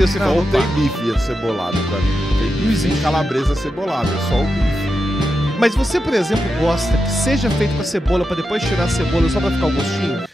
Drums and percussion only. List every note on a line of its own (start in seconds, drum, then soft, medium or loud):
0.00 kick loud
0.00 crash loud
0.29 ride medium
0.58 snare loud
0.58 ride medium
0.87 ride medium
1.15 kick loud
1.15 ride medium
1.45 ride medium
1.73 snare loud
1.73 ride medium
2.02 kick loud
2.02 ride medium
2.31 kick loud
2.31 ride medium
2.60 ride medium
2.89 snare loud
2.89 ride medium
3.18 ride medium
3.46 kick loud
3.46 ride medium
3.75 ride medium
4.04 snare loud
4.04 ride loud
4.32 kick loud
4.32 ride medium
4.61 kick loud
4.61 ride medium
4.90 ride medium
5.19 snare loud
5.19 ride medium
5.48 ride medium
5.76 kick loud
5.76 ride medium
6.05 ride medium
6.34 snare loud
6.34 ride medium
6.91 kick loud
6.91 ride medium
7.20 ride medium
7.48 snare loud
7.48 ride medium
7.77 ride medium
8.06 kick loud
8.06 ride medium
8.34 ride medium
8.64 snare medium
8.77 high tom medium
8.91 mid tom medium
9.06 floor tom medium
9.20 kick loud
9.20 ride medium
9.20 splash medium
9.49 ride medium
9.77 snare loud
9.77 ride medium
10.06 ride medium